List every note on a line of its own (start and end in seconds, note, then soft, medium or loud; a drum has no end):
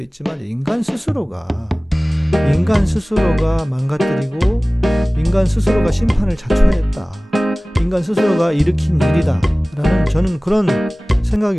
0.26 snare medium
0.67 snare medium
0.88 snare medium
1.08 mid tom medium
1.50 floor tom loud
1.71 floor tom medium
1.91 2.51 D#2 loud
1.91 crash medium
2.12 closed hi-hat medium
2.33 2.51 G3 medium
2.33 2.52 A#3 medium
2.33 2.52 D#4 medium
2.33 2.50 G4 medium
2.33 2.50 A#4 medium
2.33 2.50 D#5 loud
2.33 closed hi-hat medium
2.53 2.74 F2 medium
2.53 closed hi-hat medium
2.74 2.95 D#2 medium
2.74 kick loud
2.74 cross-stick loud
2.74 closed hi-hat medium
2.96 closed hi-hat soft
3.16 3.56 G#1 medium
3.16 3.35 G3 medium
3.16 3.36 A#3 medium
3.16 3.36 D#4 medium
3.16 3.33 G4 medium
3.16 3.34 A#4 medium
3.16 3.34 D#5 loud
3.16 closed hi-hat medium
3.38 cross-stick medium
3.38 closed hi-hat soft
3.59 closed hi-hat medium
3.79 closed hi-hat soft
3.99 4.18 G3 medium
3.99 4.19 A#3 medium
3.99 4.19 D#4 medium
3.99 4.17 G4 medium
3.99 4.17 A#4 medium
3.99 4.17 D#5 loud
3.99 closed hi-hat medium
4.22 closed hi-hat soft
4.41 5.21 A#1 medium
4.41 kick loud
4.41 cross-stick loud
4.41 closed hi-hat medium
4.62 closed hi-hat medium
4.83 5.02 G3 medium
4.83 5.02 A#3 medium
4.83 5.03 D#4 medium
4.83 5.00 G4 medium
4.83 5.01 A#4 medium
4.83 5.01 D#5 loud
4.83 open hi-hat medium
5.06 closed hi-hat soft
5.25 5.85 G#1 loud
5.25 closed hi-hat medium
5.46 closed hi-hat medium
5.67 5.85 G#3 medium
5.67 5.86 C4 medium
5.67 5.86 D#4 medium
5.67 5.84 G#4 medium
5.67 5.84 C5 medium
5.67 5.84 D#5 loud
5.67 closed hi-hat medium
5.88 6.08 F1 medium
5.88 closed hi-hat soft
6.09 6.29 G1 medium
6.09 kick loud
6.09 cross-stick loud
6.09 closed hi-hat medium
6.30 closed hi-hat medium
6.50 6.90 G#1 medium
6.50 6.69 G#3 medium
6.50 6.69 C4 medium
6.50 6.69 D#4 medium
6.50 6.67 G#4 medium
6.50 6.68 C5 medium
6.50 6.68 D#5 loud
6.50 closed hi-hat medium
6.72 cross-stick medium
6.72 closed hi-hat medium
6.93 closed hi-hat medium
7.13 closed hi-hat soft
7.33 7.52 G#3 medium
7.33 7.52 C4 medium
7.33 7.53 D#4 medium
7.33 7.51 G#4 medium
7.33 7.51 C5 medium
7.33 7.51 D#5 medium
7.33 closed hi-hat medium
7.56 closed hi-hat medium
7.75 kick loud
7.75 cross-stick loud
7.75 closed hi-hat medium
7.97 closed hi-hat medium
8.17 8.36 G#3 medium
8.17 8.36 C4 medium
8.17 8.36 D#4 medium
8.17 8.34 G#4 loud
8.17 8.34 C5 medium
8.17 8.35 D#5 loud
8.17 open hi-hat medium
8.39 8.47 C5 soft
8.39 8.47 D#5 soft
8.39 closed hi-hat medium
8.59 9.18 D#2 medium
8.59 closed hi-hat medium
8.80 closed hi-hat medium
9.00 9.19 G3 medium
9.00 9.20 A#3 medium
9.00 9.20 D#4 medium
9.00 9.18 G4 medium
9.00 9.18 A#4 medium
9.00 9.18 D#5 loud
9.00 closed hi-hat medium
9.22 9.42 F2 medium
9.22 closed hi-hat soft
9.43 9.63 D#2 medium
9.43 kick loud
9.43 cross-stick loud
9.43 closed hi-hat medium
9.65 closed hi-hat medium
9.84 10.24 G#1 medium
9.84 10.03 G3 medium
9.84 10.03 A#3 medium
9.84 10.04 D#4 medium
9.84 10.01 G4 medium
9.84 10.01 A#4 medium
9.84 10.02 D#5 loud
9.84 closed hi-hat medium
10.06 cross-stick medium
10.06 closed hi-hat medium
10.27 closed hi-hat medium
10.47 closed hi-hat soft
10.68 10.86 G3 medium
10.68 10.86 A#3 medium
10.68 10.87 D#4 loud
10.68 10.85 G4 medium
10.68 10.85 A#4 medium
10.68 10.85 D#5 loud
10.68 closed hi-hat medium
10.90 closed hi-hat medium
11.09 11.36 A#1 medium
11.09 kick loud
11.09 cross-stick loud
11.09 closed hi-hat medium
11.31 closed hi-hat medium